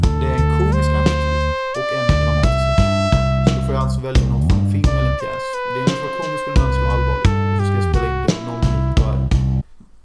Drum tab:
HH |xxxxxxx|xxxxxxx|xxxxxxx|xxxxxxx|
SD |---o--o|-o-o---|---oo--|---oo--|
BD |o-----o|ooo--oo|o----o-|o-o-ooo|